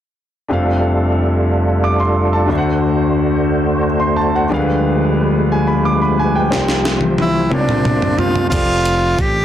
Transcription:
0.48 grand piano F1 F2 D4 G4 A4 C5, tonewheel organ G3 D4 F4 A4
0.53 grand piano F5
1.84 grand piano D6
2.00 grand piano C6
2.33 grand piano A5
2.46 grand piano D2 D3 D4 F#4 A4 C5
2.51 tonewheel organ A3 F#4 C5, grand piano E5
2.58 grand piano F#5
4.00 grand piano C6
4.16 grand piano A5
4.35 grand piano F#5
4.49 grand piano D2 D3 D4 G4 G#4 A#4, tonewheel organ D3 F3 G3 G#3 B4
4.54 grand piano F5
4.59 grand piano B4
5.52 grand piano G#5
5.67 grand piano B5
5.85 grand piano D6
6.02 grand piano B5
6.19 grand piano G#5
6.36 grand piano G5
6.50 grand piano C2 C3 F3 C4 G4 A#4 G5, tonewheel organ A#3 C5, snare
6.68 snare
6.85 snare
7.01 high tom
7.18 tenor saxophone E4, high tom
7.50 grand piano C2 C3 C4 F4 G4 A#4 C#5, tonewheel organ D4 F4 C5, tenor saxophone D4, mid tom
7.59 grand piano D5
7.69 mid tom
7.85 mid tom
8.02 floor tom
8.18 tenor saxophone F4, floor tom
8.35 floor tom
8.50 fingered electric bass F1, grand piano C4 F4 G4 A4 D5, tenor saxophone F4, kick, closed hi-hat, crash
8.85 closed hi-hat
9.18 fingered electric bass A1, tenor saxophone G4, kick, closed hi-hat

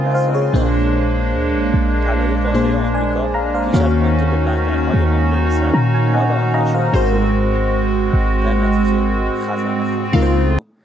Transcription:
Already playing: 808-style bass C#3, analog synth pad C#3 C4 F4, fm electric piano A#4 C5 D#5 F5 G#5
0.14 fm electric piano C5 F5
0.34 fm electric piano G#4 C#5
0.53 808-style bass A#1, fm electric piano A#2 A#3 D4 G#4 C5, analog synth pad G#3 A#3 D4
1.34 808-style bass D2
1.54 808-style bass A#1
1.74 808-style bass A#1
2.53 fm electric piano A#2 A#3 D4 G#4 C5
2.94 fm electric piano D5 G#5
3.34 fm electric piano F5 A#5
3.54 fm electric piano C5 F5
3.73 808-style bass D#2, fm electric piano D#3 A#3 F#4 C#5 F5, analog synth pad D#3 C#4 D#4 F#4
4.93 808-style bass D#2
5.73 808-style bass A#2, fm electric piano A#5
5.94 fm electric piano G#5
6.14 fm electric piano D#5 F#5 G#5
6.54 fm electric piano D#5 F5 A#5
6.74 fm electric piano C5 F5
6.93 808-style bass G#1, fm electric piano G#2 G#3 F#4 A#4 C5, analog synth pad G#3 C4 F#4, synth pluck C5
8.13 808-style bass G#1
10.12 808-style bass C#2, fm electric piano C#3 G#3 D#4 F4 A#4, analog synth pad C#3 F4, synth pluck F5
10.22 fm electric piano C5

